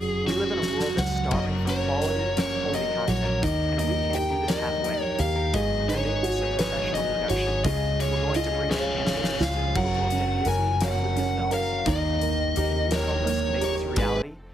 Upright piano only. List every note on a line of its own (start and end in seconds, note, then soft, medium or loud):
0.00 0.97 F#3 medium
0.00 0.26 C#4 soft
0.28 1.29 C#4 soft
0.97 1.30 F#3 soft
1.31 3.06 F#3 medium
1.67 2.36 C#4 soft
2.02 3.39 A#4 soft
2.37 3.40 C#4 soft
3.07 3.42 F#3 soft
3.43 5.50 D#3 medium
3.78 5.15 A#3 soft
4.13 5.17 G4 soft
4.48 5.51 A#4 soft
5.19 5.53 G4 medium
5.53 7.60 G#3 medium
5.88 7.25 D#4 medium
6.23 7.29 F#4 medium
6.59 7.61 B4 medium
7.30 7.64 F#4 medium
7.66 9.72 C#3 medium
8.02 9.37 G#3 medium
8.36 9.39 F4 medium
8.70 9.72 G#4 medium
9.40 9.74 F4 medium
9.76 11.82 F#3 medium
10.12 11.15 C#4 medium
10.46 11.50 A#4 medium
10.82 11.83 C#5 medium
11.16 11.84 C#4 medium
11.51 11.85 A#4 medium
11.87 13.93 D#3 medium
12.22 13.24 A#3 medium
12.57 13.59 G4 medium
12.91 13.94 A#4 medium
13.25 13.94 A#3 medium
13.61 13.95 G4 medium
13.97 14.22 G#3 medium